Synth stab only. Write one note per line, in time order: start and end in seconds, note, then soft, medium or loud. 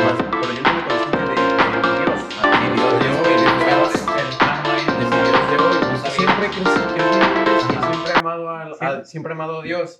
0.33 0.43 E4 medium
0.33 0.43 F4 medium
0.33 0.43 A4 medium
0.33 0.43 E5 medium
0.90 1.03 E4 medium
0.90 1.03 F4 medium
0.90 1.03 A4 medium
0.90 1.03 D5 medium
1.13 1.33 C#4 medium
1.13 1.33 F4 medium
1.13 1.33 A#4 medium
1.13 1.33 C5 loud
1.37 1.70 C#4 medium
1.37 1.70 F4 medium
1.37 1.70 A#4 medium
1.37 1.70 C5 loud
1.73 1.81 C#4 medium
1.73 1.81 F4 medium
1.73 1.81 A#4 medium
1.73 1.81 C5 medium
1.84 2.05 C#4 medium
1.84 2.05 F4 medium
1.84 2.05 A#4 medium
1.84 2.05 C5 medium
2.07 2.21 D4 medium
2.07 2.21 F4 medium
2.07 2.21 G4 medium
2.07 2.21 D5 medium
2.44 2.75 D4 medium
2.44 2.75 F4 medium
2.44 2.75 G4 medium
2.44 2.75 D5 medium
2.77 2.98 D4 medium
2.77 2.98 F4 medium
2.77 2.98 G4 medium
2.77 2.98 A4 medium
3.01 3.22 E4 medium
3.01 3.22 F4 medium
3.01 3.22 A4 medium
3.01 3.22 C5 medium
3.24 3.58 E4 medium
3.24 3.58 F4 medium
3.24 3.58 A4 medium
3.24 3.58 C5 loud
3.61 3.69 E4 loud
3.61 3.69 F4 medium
3.61 3.69 A4 medium
3.61 3.69 E5 loud
3.71 3.85 E4 medium
3.71 3.85 F4 medium
3.71 3.85 A4 medium
3.71 3.85 C5 loud
4.08 4.19 E4 medium
4.08 4.19 F4 medium
4.08 4.19 A4 medium
4.08 4.19 E5 medium
4.65 4.78 E4 medium
4.65 4.78 F4 medium
4.65 4.78 A4 medium
4.65 4.78 D5 medium
4.88 5.08 C#4 medium
4.88 5.08 F4 medium
4.88 5.08 A#4 medium
4.88 5.08 C5 loud
5.12 5.45 C#4 medium
5.12 5.45 F4 medium
5.12 5.45 A#4 medium
5.12 5.45 C5 loud
5.48 5.56 C#4 medium
5.48 5.56 F4 medium
5.48 5.56 A#4 medium
5.48 5.56 C5 medium
5.59 5.80 C#4 medium
5.59 5.80 F4 medium
5.59 5.80 A#4 medium
5.59 5.80 C5 medium
5.82 5.96 D4 medium
5.82 5.96 F4 medium
5.82 5.96 G4 medium
5.82 5.96 D5 medium
6.65 6.74 D4 medium
6.65 6.74 F4 medium
6.65 6.74 G4 medium
6.65 6.74 A#4 loud
6.76 6.97 E4 medium
6.76 6.97 F4 medium
6.76 6.97 A4 medium
6.76 6.97 C5 medium
6.99 7.33 E4 medium
6.99 7.33 F4 medium
6.99 7.33 A4 medium
6.99 7.33 C5 loud
7.36 7.44 E4 loud
7.36 7.44 F4 medium
7.36 7.44 A4 medium
7.36 7.44 E5 loud
7.46 7.60 E4 loud
7.46 7.60 F4 medium
7.46 7.60 A4 medium
7.46 7.60 C5 loud
7.83 7.94 E4 medium
7.83 7.93 F4 medium
7.83 7.94 A4 medium
7.83 7.93 E5 medium